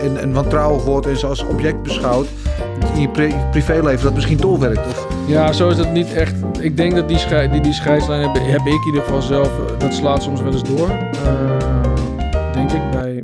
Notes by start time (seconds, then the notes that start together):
Already playing: D2 D5
0.00 F#4 A4
0.08 open hi-hat
0.31 F#1 D5
0.43 G1 G3 A#3 F4 G4 A#4 D5, kick, open hi-hat
0.69 F4 A4 C5
0.79 closed hi-hat
1.03 A#4, open hi-hat
1.15 A4, closed hi-hat
1.39 D4 F4 A#4, open hi-hat
1.50 G1 G3 A#3 F4 A4, kick, open hi-hat
1.88 G3 A#3 F4 C5, snare
2.00 snare
2.11 snare
2.23 snare
2.45 D5, kick, crash
2.58 G2 F4 A#4 D5, kick
2.81 G3 A#3 F4 G4 A4 A#4 F5, kick, ride
2.94 D2, hi-hat pedal
3.17 F5, ride
3.30 C2 A#4 D5 G5, kick, hi-hat pedal, ride
3.54 ride
3.66 A#1 D5, kick, ride
3.70 F4 G#4
4.02 G#1 D3 G#3 C4 G4, kick, hi-hat pedal, ride
4.26 snare
4.38 C2 D3 G#3 C4 F4, kick, hi-hat pedal, ride
4.62 D#5, ride
4.75 D#2 G4 A#4 D#5, kick, ride
4.97 G4 C5
5.10 F2, kick, hi-hat pedal, ride
5.33 D#3 A#3 D4 G4 C5, ride
5.47 G2 D4 G4 A#4, kick, hi-hat pedal, ride
5.69 E3 A3 C#4 G4, ride
5.83 A2 G4 C#5 E5, kick, ride
6.19 F#2, kick, ride
6.42 E3 A3 C#4 G4
6.55 E2, kick, hi-hat pedal, ride
6.78 D3 A3 C4 F4 C#5, ride
6.91 D2 F4 A4 D5, kick, ride
7.14 A4 C5 F5, kick, ride
7.26 C2, hi-hat pedal
7.51 D3 A3 C4 F4 F5
7.63 D#2 G5, kick, hi-hat pedal, ride
7.86 D3 F#3 C4 D4 A5, ride
7.99 D2 C5 F#5 A5, kick, ride
8.24 D#5 F#5 A#5
8.35 C2, kick, hi-hat pedal, ride
8.59 A#5, ride
8.71 A1 C6, kick, hi-hat pedal, ride
8.95 F4 A#4 D5, muted upright bass stroke, ride
9.07 G1 F3 A3 A#3 G4, kick, ride
9.31 F4 A#4 D5, muted upright bass stroke
9.43 A#1, kick, hi-hat pedal, ride
9.68 ride
9.80 F2 F3 G3 A#3 G4 F5, kick, hi-hat pedal, ride
9.94 F5
10.03 A#4 D5 G5
10.16 G2, kick, ride
10.39 F3 G3 G4 A#4
10.52 A2, hi-hat pedal
10.64 snare
10.76 snare
10.87 A#2 A4 A#4 F5, mid tom
11.01 mid tom
11.13 snare
11.24 C3 D#3 A#3 C4 G4 A#4 D#5, kick, crash
11.48 G4 A#4 D5
11.60 C2, kick, hi-hat pedal, ride
11.84 D#4 G4 C5, ride
11.97 D2, kick, snare, hi-hat pedal, ride
12.19 F5, kick, ride
12.33 D#2 G4 A#4 D#5, kick, ride
12.56 D#3 G3 C#4 F4 G5
12.68 C#2 A#4 C#5 G5, kick, hi-hat pedal, ride
12.93 ride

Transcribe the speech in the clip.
en, en wantrouwig wordt en ze als object beschouwt in je pri- privéleven dat misschien doorwerkt. Of, Ja, zo is het niet echt. Ik denk dat die, die, die scheidslijn heb, heb ik in ieder geval zelf. eh, Dat slaat soms wel eens door. eh, denk ik, bij,